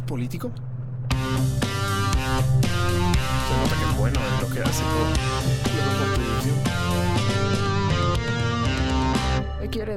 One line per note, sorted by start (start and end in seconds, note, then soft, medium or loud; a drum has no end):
1.11 1.35 C2 loud
1.11 1.36 C3 loud
1.11 9.11 C4 medium
1.11 5.12 G4 medium
1.11 9.11 D5 medium
1.11 kick loud
1.11 open hi-hat medium
1.37 1.61 C2 medium
1.37 1.57 C3 medium
1.37 open hi-hat medium
1.62 2.09 G2 medium
1.62 2.12 G3 medium
1.62 snare loud
1.62 open hi-hat medium
1.88 open hi-hat medium
2.13 2.36 C2 medium
2.13 2.38 C3 loud
2.13 kick loud
2.13 open hi-hat medium
2.38 2.62 C2 medium
2.38 2.59 C3 medium
2.38 open hi-hat medium
2.63 3.10 F2 loud
2.63 3.14 F3 loud
2.63 snare loud
2.63 open hi-hat medium
2.89 open hi-hat medium
3.14 3.61 C2 loud
3.14 3.64 C3 loud
3.14 kick loud
3.14 open hi-hat medium
3.40 open hi-hat medium
3.64 3.88 D#2 medium
3.64 3.90 D#3 loud
3.64 snare loud
3.64 open hi-hat medium
3.89 4.13 C2 medium
3.89 4.11 C3 medium
3.89 open hi-hat medium
4.14 4.38 C2 medium
4.14 4.40 C3 loud
4.14 kick loud
4.14 open hi-hat medium
4.39 muted picked electric bass stroke soft
4.39 muted overdriven electric guitar stroke medium
4.39 open hi-hat medium
4.65 5.12 D#2 medium
4.65 5.15 D#3 loud
4.65 snare loud
4.65 open hi-hat medium
4.90 open hi-hat medium
5.15 5.39 C2 loud
5.15 5.39 C3 loud
5.15 9.11 A4 medium
5.15 kick medium
5.15 crash medium
5.40 5.64 C2 medium
5.40 5.61 C3 medium
5.40 open hi-hat medium
5.65 6.13 G2 medium
5.65 6.15 G3 loud
5.65 snare loud
5.65 open hi-hat medium
5.91 open hi-hat medium
6.16 6.39 C2 medium
6.16 6.40 C3 loud
6.16 kick medium
6.16 open hi-hat medium
6.40 6.63 C2 medium
6.40 6.61 C3 medium
6.40 open hi-hat medium
6.65 7.13 F2 medium
6.65 7.15 F3 loud
6.65 snare loud
6.65 open hi-hat medium
6.91 open hi-hat medium
7.16 7.87 G2 loud
7.16 7.90 G3 loud
7.16 snare medium
7.29 snare medium
7.53 snare medium
7.66 high tom medium
7.90 8.14 F2 loud
7.90 8.14 F3 loud
7.90 high tom medium
8.02 mid tom medium
8.14 8.62 A#2 loud
8.14 8.64 A#3 loud
8.14 kick loud
8.28 mid tom medium
8.40 mid tom medium
8.65 9.11 C2 medium
8.65 9.12 C3 loud
8.65 mid tom loud
8.77 floor tom loud
8.90 floor tom loud
9.02 floor tom medium
9.14 9.38 C2 loud
9.14 9.34 C3 loud
9.14 9.35 G3 loud
9.14 9.38 C4 medium
9.14 9.35 C4 loud
9.14 9.37 G4 medium
9.14 9.38 D5 medium
9.14 snare medium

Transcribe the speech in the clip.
político? Se nota que es bueno en lo que hace. Por... Lo veo por televisión. ¿Qué quiere